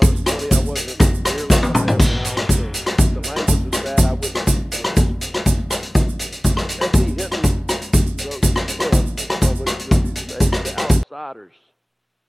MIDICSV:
0, 0, Header, 1, 2, 480
1, 0, Start_track
1, 0, Tempo, 494641
1, 21, Time_signature, 4, 2, 24, 8
1, 10704, End_track
2, 0, Start_track
2, 0, Title_t, "Drums"
2, 16, Note_on_c, 9, 42, 59
2, 19, Note_on_c, 9, 36, 120
2, 30, Note_on_c, 9, 82, 96
2, 113, Note_off_c, 9, 42, 0
2, 116, Note_off_c, 9, 36, 0
2, 127, Note_off_c, 9, 82, 0
2, 155, Note_on_c, 9, 82, 27
2, 252, Note_off_c, 9, 82, 0
2, 254, Note_on_c, 9, 37, 92
2, 254, Note_on_c, 9, 42, 86
2, 267, Note_on_c, 9, 82, 73
2, 351, Note_off_c, 9, 37, 0
2, 351, Note_off_c, 9, 42, 0
2, 364, Note_off_c, 9, 82, 0
2, 377, Note_on_c, 9, 42, 63
2, 395, Note_on_c, 9, 82, 27
2, 474, Note_off_c, 9, 42, 0
2, 492, Note_off_c, 9, 82, 0
2, 493, Note_on_c, 9, 42, 65
2, 496, Note_on_c, 9, 36, 87
2, 507, Note_on_c, 9, 82, 96
2, 590, Note_off_c, 9, 42, 0
2, 593, Note_off_c, 9, 36, 0
2, 604, Note_off_c, 9, 82, 0
2, 637, Note_on_c, 9, 82, 28
2, 731, Note_on_c, 9, 42, 95
2, 734, Note_off_c, 9, 82, 0
2, 746, Note_on_c, 9, 82, 73
2, 828, Note_off_c, 9, 42, 0
2, 843, Note_off_c, 9, 82, 0
2, 852, Note_on_c, 9, 42, 65
2, 870, Note_on_c, 9, 82, 30
2, 949, Note_off_c, 9, 42, 0
2, 967, Note_off_c, 9, 82, 0
2, 967, Note_on_c, 9, 37, 85
2, 967, Note_on_c, 9, 42, 66
2, 974, Note_on_c, 9, 36, 118
2, 981, Note_on_c, 9, 82, 100
2, 1064, Note_off_c, 9, 37, 0
2, 1064, Note_off_c, 9, 42, 0
2, 1071, Note_off_c, 9, 36, 0
2, 1078, Note_off_c, 9, 82, 0
2, 1110, Note_on_c, 9, 82, 27
2, 1207, Note_off_c, 9, 82, 0
2, 1215, Note_on_c, 9, 37, 91
2, 1215, Note_on_c, 9, 42, 91
2, 1226, Note_on_c, 9, 82, 77
2, 1312, Note_off_c, 9, 37, 0
2, 1312, Note_off_c, 9, 42, 0
2, 1323, Note_off_c, 9, 82, 0
2, 1334, Note_on_c, 9, 42, 65
2, 1351, Note_on_c, 9, 82, 28
2, 1432, Note_off_c, 9, 42, 0
2, 1448, Note_off_c, 9, 82, 0
2, 1455, Note_on_c, 9, 36, 95
2, 1455, Note_on_c, 9, 38, 64
2, 1466, Note_on_c, 9, 82, 98
2, 1552, Note_off_c, 9, 36, 0
2, 1552, Note_off_c, 9, 38, 0
2, 1563, Note_off_c, 9, 82, 0
2, 1579, Note_on_c, 9, 48, 66
2, 1588, Note_on_c, 9, 82, 28
2, 1676, Note_off_c, 9, 48, 0
2, 1685, Note_off_c, 9, 82, 0
2, 1694, Note_on_c, 9, 45, 93
2, 1706, Note_on_c, 9, 82, 73
2, 1791, Note_off_c, 9, 45, 0
2, 1803, Note_off_c, 9, 82, 0
2, 1822, Note_on_c, 9, 43, 93
2, 1836, Note_on_c, 9, 82, 27
2, 1919, Note_off_c, 9, 43, 0
2, 1933, Note_off_c, 9, 82, 0
2, 1937, Note_on_c, 9, 36, 101
2, 1937, Note_on_c, 9, 49, 91
2, 1952, Note_on_c, 9, 82, 91
2, 2034, Note_off_c, 9, 36, 0
2, 2034, Note_off_c, 9, 49, 0
2, 2049, Note_off_c, 9, 82, 0
2, 2180, Note_on_c, 9, 42, 82
2, 2189, Note_on_c, 9, 82, 71
2, 2277, Note_off_c, 9, 42, 0
2, 2286, Note_off_c, 9, 82, 0
2, 2299, Note_on_c, 9, 37, 82
2, 2299, Note_on_c, 9, 42, 58
2, 2396, Note_off_c, 9, 37, 0
2, 2396, Note_off_c, 9, 42, 0
2, 2418, Note_on_c, 9, 36, 76
2, 2418, Note_on_c, 9, 42, 60
2, 2431, Note_on_c, 9, 82, 90
2, 2515, Note_off_c, 9, 36, 0
2, 2515, Note_off_c, 9, 42, 0
2, 2528, Note_off_c, 9, 82, 0
2, 2657, Note_on_c, 9, 42, 82
2, 2666, Note_on_c, 9, 82, 71
2, 2754, Note_off_c, 9, 42, 0
2, 2763, Note_off_c, 9, 82, 0
2, 2778, Note_on_c, 9, 37, 73
2, 2778, Note_on_c, 9, 42, 59
2, 2875, Note_off_c, 9, 37, 0
2, 2875, Note_off_c, 9, 42, 0
2, 2892, Note_on_c, 9, 42, 57
2, 2897, Note_on_c, 9, 36, 107
2, 2908, Note_on_c, 9, 82, 97
2, 2989, Note_off_c, 9, 42, 0
2, 2994, Note_off_c, 9, 36, 0
2, 3005, Note_off_c, 9, 82, 0
2, 3141, Note_on_c, 9, 42, 79
2, 3145, Note_on_c, 9, 82, 75
2, 3238, Note_off_c, 9, 42, 0
2, 3242, Note_off_c, 9, 82, 0
2, 3262, Note_on_c, 9, 37, 77
2, 3262, Note_on_c, 9, 42, 52
2, 3359, Note_off_c, 9, 37, 0
2, 3359, Note_off_c, 9, 42, 0
2, 3377, Note_on_c, 9, 42, 56
2, 3379, Note_on_c, 9, 36, 84
2, 3381, Note_on_c, 9, 82, 93
2, 3474, Note_off_c, 9, 42, 0
2, 3476, Note_off_c, 9, 36, 0
2, 3478, Note_off_c, 9, 82, 0
2, 3616, Note_on_c, 9, 37, 81
2, 3616, Note_on_c, 9, 42, 74
2, 3622, Note_on_c, 9, 82, 76
2, 3713, Note_off_c, 9, 37, 0
2, 3713, Note_off_c, 9, 42, 0
2, 3719, Note_off_c, 9, 82, 0
2, 3742, Note_on_c, 9, 42, 58
2, 3839, Note_off_c, 9, 42, 0
2, 3860, Note_on_c, 9, 36, 102
2, 3862, Note_on_c, 9, 42, 56
2, 3863, Note_on_c, 9, 82, 97
2, 3957, Note_off_c, 9, 36, 0
2, 3959, Note_off_c, 9, 42, 0
2, 3960, Note_off_c, 9, 82, 0
2, 4099, Note_on_c, 9, 42, 76
2, 4105, Note_on_c, 9, 82, 73
2, 4196, Note_off_c, 9, 42, 0
2, 4202, Note_off_c, 9, 82, 0
2, 4223, Note_on_c, 9, 37, 77
2, 4223, Note_on_c, 9, 42, 58
2, 4320, Note_off_c, 9, 37, 0
2, 4320, Note_off_c, 9, 42, 0
2, 4339, Note_on_c, 9, 36, 74
2, 4340, Note_on_c, 9, 42, 58
2, 4346, Note_on_c, 9, 82, 87
2, 4436, Note_off_c, 9, 36, 0
2, 4437, Note_off_c, 9, 42, 0
2, 4443, Note_off_c, 9, 82, 0
2, 4576, Note_on_c, 9, 42, 83
2, 4586, Note_on_c, 9, 82, 71
2, 4673, Note_off_c, 9, 42, 0
2, 4683, Note_off_c, 9, 82, 0
2, 4700, Note_on_c, 9, 37, 81
2, 4700, Note_on_c, 9, 42, 58
2, 4797, Note_off_c, 9, 37, 0
2, 4797, Note_off_c, 9, 42, 0
2, 4820, Note_on_c, 9, 36, 100
2, 4820, Note_on_c, 9, 42, 60
2, 4820, Note_on_c, 9, 82, 87
2, 4917, Note_off_c, 9, 36, 0
2, 4917, Note_off_c, 9, 42, 0
2, 4917, Note_off_c, 9, 82, 0
2, 5056, Note_on_c, 9, 42, 80
2, 5064, Note_on_c, 9, 82, 67
2, 5153, Note_off_c, 9, 42, 0
2, 5161, Note_off_c, 9, 82, 0
2, 5184, Note_on_c, 9, 37, 72
2, 5184, Note_on_c, 9, 42, 57
2, 5281, Note_off_c, 9, 37, 0
2, 5281, Note_off_c, 9, 42, 0
2, 5297, Note_on_c, 9, 42, 61
2, 5299, Note_on_c, 9, 36, 77
2, 5306, Note_on_c, 9, 82, 84
2, 5394, Note_off_c, 9, 42, 0
2, 5396, Note_off_c, 9, 36, 0
2, 5403, Note_off_c, 9, 82, 0
2, 5535, Note_on_c, 9, 37, 72
2, 5535, Note_on_c, 9, 42, 78
2, 5544, Note_on_c, 9, 82, 72
2, 5632, Note_off_c, 9, 37, 0
2, 5632, Note_off_c, 9, 42, 0
2, 5641, Note_off_c, 9, 82, 0
2, 5654, Note_on_c, 9, 42, 54
2, 5751, Note_off_c, 9, 42, 0
2, 5770, Note_on_c, 9, 42, 50
2, 5775, Note_on_c, 9, 36, 94
2, 5783, Note_on_c, 9, 82, 80
2, 5867, Note_off_c, 9, 42, 0
2, 5872, Note_off_c, 9, 36, 0
2, 5880, Note_off_c, 9, 82, 0
2, 5908, Note_on_c, 9, 82, 23
2, 6005, Note_off_c, 9, 82, 0
2, 6009, Note_on_c, 9, 42, 72
2, 6024, Note_on_c, 9, 82, 67
2, 6106, Note_off_c, 9, 42, 0
2, 6121, Note_off_c, 9, 82, 0
2, 6136, Note_on_c, 9, 42, 51
2, 6145, Note_on_c, 9, 82, 26
2, 6233, Note_off_c, 9, 42, 0
2, 6242, Note_off_c, 9, 82, 0
2, 6248, Note_on_c, 9, 42, 52
2, 6255, Note_on_c, 9, 36, 75
2, 6265, Note_on_c, 9, 82, 85
2, 6345, Note_off_c, 9, 42, 0
2, 6352, Note_off_c, 9, 36, 0
2, 6362, Note_off_c, 9, 82, 0
2, 6373, Note_on_c, 9, 37, 72
2, 6387, Note_on_c, 9, 82, 24
2, 6470, Note_off_c, 9, 37, 0
2, 6484, Note_off_c, 9, 82, 0
2, 6489, Note_on_c, 9, 42, 75
2, 6505, Note_on_c, 9, 82, 65
2, 6586, Note_off_c, 9, 42, 0
2, 6602, Note_off_c, 9, 82, 0
2, 6609, Note_on_c, 9, 37, 79
2, 6609, Note_on_c, 9, 42, 52
2, 6627, Note_on_c, 9, 82, 25
2, 6706, Note_off_c, 9, 37, 0
2, 6706, Note_off_c, 9, 42, 0
2, 6724, Note_off_c, 9, 82, 0
2, 6727, Note_on_c, 9, 42, 57
2, 6733, Note_on_c, 9, 36, 107
2, 6743, Note_on_c, 9, 82, 83
2, 6824, Note_off_c, 9, 42, 0
2, 6830, Note_off_c, 9, 36, 0
2, 6840, Note_off_c, 9, 82, 0
2, 6867, Note_on_c, 9, 82, 25
2, 6964, Note_off_c, 9, 82, 0
2, 6968, Note_on_c, 9, 42, 68
2, 6984, Note_on_c, 9, 82, 63
2, 7065, Note_off_c, 9, 42, 0
2, 7081, Note_off_c, 9, 82, 0
2, 7099, Note_on_c, 9, 37, 74
2, 7099, Note_on_c, 9, 42, 54
2, 7196, Note_off_c, 9, 37, 0
2, 7196, Note_off_c, 9, 42, 0
2, 7215, Note_on_c, 9, 42, 51
2, 7217, Note_on_c, 9, 36, 79
2, 7224, Note_on_c, 9, 82, 82
2, 7312, Note_off_c, 9, 42, 0
2, 7314, Note_off_c, 9, 36, 0
2, 7321, Note_off_c, 9, 82, 0
2, 7461, Note_on_c, 9, 37, 77
2, 7461, Note_on_c, 9, 42, 74
2, 7465, Note_on_c, 9, 82, 72
2, 7558, Note_off_c, 9, 37, 0
2, 7558, Note_off_c, 9, 42, 0
2, 7562, Note_off_c, 9, 82, 0
2, 7584, Note_on_c, 9, 42, 56
2, 7590, Note_on_c, 9, 82, 26
2, 7681, Note_off_c, 9, 42, 0
2, 7687, Note_off_c, 9, 82, 0
2, 7700, Note_on_c, 9, 36, 97
2, 7702, Note_on_c, 9, 42, 55
2, 7703, Note_on_c, 9, 82, 86
2, 7797, Note_off_c, 9, 36, 0
2, 7799, Note_off_c, 9, 42, 0
2, 7800, Note_off_c, 9, 82, 0
2, 7827, Note_on_c, 9, 82, 27
2, 7924, Note_off_c, 9, 82, 0
2, 7943, Note_on_c, 9, 42, 78
2, 7944, Note_on_c, 9, 82, 65
2, 8040, Note_off_c, 9, 42, 0
2, 8041, Note_off_c, 9, 82, 0
2, 8063, Note_on_c, 9, 42, 58
2, 8073, Note_on_c, 9, 82, 23
2, 8160, Note_off_c, 9, 42, 0
2, 8170, Note_off_c, 9, 82, 0
2, 8178, Note_on_c, 9, 36, 77
2, 8180, Note_on_c, 9, 42, 62
2, 8186, Note_on_c, 9, 82, 86
2, 8275, Note_off_c, 9, 36, 0
2, 8277, Note_off_c, 9, 42, 0
2, 8283, Note_off_c, 9, 82, 0
2, 8303, Note_on_c, 9, 37, 78
2, 8312, Note_on_c, 9, 82, 25
2, 8400, Note_off_c, 9, 37, 0
2, 8409, Note_off_c, 9, 82, 0
2, 8421, Note_on_c, 9, 42, 87
2, 8432, Note_on_c, 9, 82, 62
2, 8518, Note_off_c, 9, 42, 0
2, 8530, Note_off_c, 9, 82, 0
2, 8540, Note_on_c, 9, 37, 73
2, 8540, Note_on_c, 9, 42, 60
2, 8554, Note_on_c, 9, 82, 22
2, 8637, Note_off_c, 9, 37, 0
2, 8637, Note_off_c, 9, 42, 0
2, 8651, Note_off_c, 9, 82, 0
2, 8661, Note_on_c, 9, 36, 97
2, 8661, Note_on_c, 9, 42, 64
2, 8668, Note_on_c, 9, 82, 80
2, 8758, Note_off_c, 9, 36, 0
2, 8758, Note_off_c, 9, 42, 0
2, 8766, Note_off_c, 9, 82, 0
2, 8796, Note_on_c, 9, 82, 23
2, 8893, Note_off_c, 9, 82, 0
2, 8901, Note_on_c, 9, 42, 80
2, 8911, Note_on_c, 9, 82, 60
2, 8999, Note_off_c, 9, 42, 0
2, 9008, Note_off_c, 9, 82, 0
2, 9024, Note_on_c, 9, 37, 77
2, 9024, Note_on_c, 9, 42, 57
2, 9121, Note_off_c, 9, 37, 0
2, 9121, Note_off_c, 9, 42, 0
2, 9139, Note_on_c, 9, 42, 61
2, 9140, Note_on_c, 9, 36, 77
2, 9145, Note_on_c, 9, 82, 79
2, 9236, Note_off_c, 9, 42, 0
2, 9237, Note_off_c, 9, 36, 0
2, 9242, Note_off_c, 9, 82, 0
2, 9273, Note_on_c, 9, 82, 22
2, 9370, Note_off_c, 9, 82, 0
2, 9378, Note_on_c, 9, 37, 76
2, 9378, Note_on_c, 9, 42, 75
2, 9389, Note_on_c, 9, 82, 59
2, 9475, Note_off_c, 9, 37, 0
2, 9475, Note_off_c, 9, 42, 0
2, 9486, Note_off_c, 9, 82, 0
2, 9504, Note_on_c, 9, 42, 56
2, 9513, Note_on_c, 9, 82, 21
2, 9601, Note_off_c, 9, 42, 0
2, 9610, Note_off_c, 9, 82, 0
2, 9619, Note_on_c, 9, 36, 102
2, 9619, Note_on_c, 9, 42, 57
2, 9630, Note_on_c, 9, 82, 70
2, 9716, Note_off_c, 9, 36, 0
2, 9717, Note_off_c, 9, 42, 0
2, 9727, Note_off_c, 9, 82, 0
2, 9755, Note_on_c, 9, 82, 21
2, 9852, Note_off_c, 9, 82, 0
2, 9854, Note_on_c, 9, 42, 75
2, 9867, Note_on_c, 9, 82, 55
2, 9951, Note_off_c, 9, 42, 0
2, 9964, Note_off_c, 9, 82, 0
2, 9980, Note_on_c, 9, 42, 55
2, 9995, Note_on_c, 9, 82, 20
2, 10077, Note_off_c, 9, 42, 0
2, 10092, Note_off_c, 9, 82, 0
2, 10092, Note_on_c, 9, 42, 53
2, 10096, Note_on_c, 9, 36, 80
2, 10105, Note_on_c, 9, 82, 75
2, 10189, Note_off_c, 9, 42, 0
2, 10193, Note_off_c, 9, 36, 0
2, 10202, Note_off_c, 9, 82, 0
2, 10213, Note_on_c, 9, 37, 81
2, 10229, Note_on_c, 9, 82, 23
2, 10310, Note_off_c, 9, 37, 0
2, 10326, Note_off_c, 9, 82, 0
2, 10332, Note_on_c, 9, 42, 76
2, 10345, Note_on_c, 9, 82, 60
2, 10429, Note_off_c, 9, 42, 0
2, 10442, Note_off_c, 9, 82, 0
2, 10459, Note_on_c, 9, 37, 75
2, 10459, Note_on_c, 9, 42, 55
2, 10475, Note_on_c, 9, 82, 23
2, 10556, Note_off_c, 9, 37, 0
2, 10556, Note_off_c, 9, 42, 0
2, 10569, Note_on_c, 9, 42, 54
2, 10572, Note_off_c, 9, 82, 0
2, 10576, Note_on_c, 9, 36, 100
2, 10586, Note_on_c, 9, 82, 78
2, 10666, Note_off_c, 9, 42, 0
2, 10673, Note_off_c, 9, 36, 0
2, 10683, Note_off_c, 9, 82, 0
2, 10704, End_track
0, 0, End_of_file